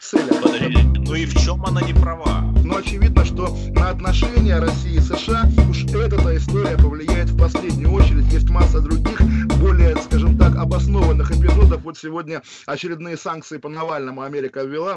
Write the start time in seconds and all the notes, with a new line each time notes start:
0.15 snare
0.31 snare
0.45 snare
0.61 mid tom
0.75 C2, kick, cross-stick
1.06 closed hi-hat
1.36 kick, cross-stick
1.66 C2, closed hi-hat
1.81 cross-stick
1.96 kick
2.25 A1, cross-stick, closed hi-hat
2.56 kick
2.72 cross-stick
2.86 A1, closed hi-hat
3.02 kick
3.17 G1, kick, cross-stick
3.47 closed hi-hat
3.76 kick, cross-stick
4.06 G1, closed hi-hat
4.22 cross-stick
4.37 D2, kick
4.67 C2, cross-stick, closed hi-hat
4.97 kick
5.13 cross-stick
5.28 D2, closed hi-hat
5.43 kick
5.58 C2, kick, cross-stick
5.88 closed hi-hat
6.18 kick, cross-stick
6.48 C2, closed hi-hat
6.65 cross-stick
6.79 kick
7.08 A1, cross-stick, closed hi-hat
7.39 kick
7.55 cross-stick
7.69 C2, closed hi-hat
7.85 kick
8.00 G1, kick, cross-stick
8.30 closed hi-hat
8.60 kick, cross-stick
8.90 G1, closed hi-hat
9.06 cross-stick
9.20 D2, kick
9.50 C2, cross-stick, closed hi-hat
9.80 kick
9.96 cross-stick
10.11 D2, closed hi-hat
10.26 kick
10.41 C2, kick, cross-stick
10.71 closed hi-hat
11.01 kick, cross-stick
11.31 C2, closed hi-hat
11.48 cross-stick
11.62 kick